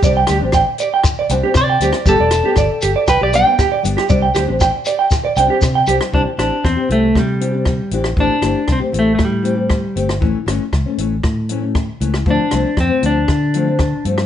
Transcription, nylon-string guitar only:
\new Staff \with { instrumentName = "Nylon-string guitar" } { \time 4/4 \key c \major \tempo 4 = 118 <g c' d'>16 r16 <g d'>16 <c' d'>16 r4. <g c' d'>16 <c' d'>16 r8 <g c' d'>16 r16 | <g b d'>16 r16 d'16 <b d'>16 r4. <g b d'>16 <b d'>16 r8 <g b d'>16 r16 | <g c' d'>16 r16 <g c' d'>16 <c' d'>16 r4. <g c' d'>16 <c' d'>16 r8 <g c' d'>16 r16 | <e c' d' g'>16 r16 <e c' d' g'>16 r8 <c' d' g'>16 <e c' d' g'>16 r8. <e c' d' g'>16 <c' d' g'>16 r8 <e c' d' g'>16 r16 |
<e a c' g'>16 r16 <e a c' g'>16 r8 <a c' g'>16 <e a c' g'>16 r8. <e a c' g'>16 <a c' g'>16 r8 <a c' g'>16 r16 | <e a cis'>16 r16 <e a cis'>16 r8 <a cis'>16 <e a cis'>16 r8. <e a cis'>16 <a cis'>16 r8 <e a cis'>16 r16 | <f a c'>16 r16 <f a c'>16 r8 <a c'>16 <f a c'>16 r8. <f a c'>16 <a c'>16 r8 <f a c'>16 r16 | }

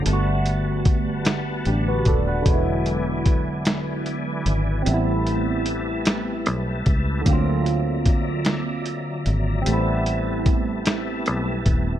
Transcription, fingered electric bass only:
\new Staff \with { instrumentName = "Fingered electric bass" } { \clef bass \time 6/8 \key a \dorian \tempo 4. = 50 g,,2 a,,8 dis,,8 | e,,2~ e,,8 gis,,8 | a,,2 b,,8 cis,8 | d,2~ d,8 gis,,8 |
a,,2 b,,8 dis,,8 | }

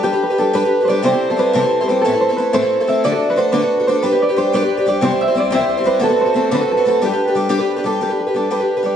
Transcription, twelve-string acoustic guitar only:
\new Staff \with { instrumentName = "Twelve-string acoustic guitar" } { \time 6/8 \key g \major \tempo 4. = 120 <g d' g' b'>16 <d' g' b'>8 <d' g' b'>16 <g d' g' b'>8 <g d' g' b'>16 <d' g' b'>8 <d' g' b'>16 <g d' g' b'>8 | <c e g c' e' c''>16 <g c' e' c''>8 <g c' e' c''>16 <g c' e' c''>8 <c e g c' e' c''>16 <g c' e' c''>8 <g c' e' c''>16 <g c' e' c''>8 | <a, e a c' e' a'>16 <a c' e' a'>8 <a c' e' a'>16 <a c' e' a'>8 <a, e a c' e' a'>16 <a c' e' a'>8 <a c' e' a'>16 <a c' e' a'>8 | <d a d' fis' a'>16 <d' fis' a'>8 <d' fis' a'>16 <a d' fis' a'>8 <d a d' fis' a'>16 <d' fis' a'>8 <d' fis' a'>16 <a d' fis' a'>8 |
<g d' g' b'>16 <d' g' b'>8 <d' g' b'>16 <g d' g' b'>8 <g d' g' b'>16 <d' g' b'>8 <d' g' b'>16 <g d' g' b'>8 | <c e g c' e' c''>16 <g c' e' c''>8 <g c' e' c''>16 <g c' e' c''>8 <c e g c' e' c''>16 <g c' e' c''>8 <g c' e' c''>16 <g c' e' c''>8 | <d a c' fis' a'>16 <c' fis' a'>8 <c' fis' a'>16 <a c' fis' a'>8 <d a c' fis' a'>16 <c' fis' a'>8 <c' fis' a'>16 <a c' fis' a'>8 | <g d' g' b'>16 <d' g' b'>8 <d' g' b'>16 <g d' g' b'>8 <g d' g' b'>16 <d' g' b'>8 <d' g' b'>16 <g d' g' b'>8 |
<g d' g' b'>16 <d' g' b'>8 <d' g' b'>16 <g d' g' b'>8 <g d' g' b'>16 <d' g' b'>8 <d' g' b'>16 <g d' g' b'>8 | }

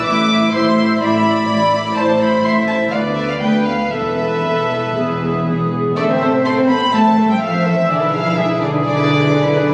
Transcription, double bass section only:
\new Staff \with { instrumentName = "Double bass section" } { \clef bass \time 4/4 \key a \minor \tempo 4 = 125 a,,4 a,,4 a,,4 a,,4 | a,,4 a,,4 d,4 d,4 | e,,4 e,,4 e,,4 e,,4 | a,,1 |
b,,1 | }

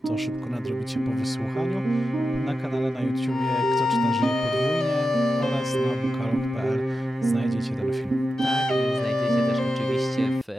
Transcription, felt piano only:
\new Staff \with { instrumentName = "Felt piano" } { \time 7/8 \key c \minor \tempo 4 = 101 ees'4 g'8 c'4 g'8 bes8 | ees'4 g'8 c'4 g'8 bes8 | c'8 g'4 bes4 g'8 c'8 | c'8 g'4 bes4 g'8 c'8 |
c'8 g'4 bes4 g'8 c'8 | }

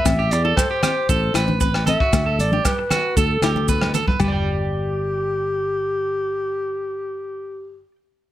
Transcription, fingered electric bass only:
\new Staff \with { instrumentName = "Fingered electric bass" } { \clef bass \time 4/4 \key g \major \tempo 4 = 116 a,,8 e,8 r4 a,,8 a,,4. | d,8 a,,8 r4 d,8 d,4. | g,,1~ | g,,1 | }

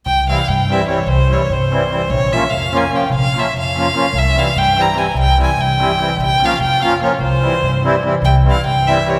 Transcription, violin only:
\new Staff \with { instrumentName = "Violin" } { \time 5/8 \tempo 4 = 147 g''8 f''8 g''8 e''8 des''8 | c''8 des''8 c''4. | des''8 e''8 f''8 aes''8 g''8 | f''8 e''8 f''4. |
e''8 f''8 g''8 bes''8 aes''8 | g''8 aes''8 g''4. | g''8 f''8 g''8 f''8 des''8 | c''2 r8 |
g''8 f''8 g''8 e''8 des''8 | }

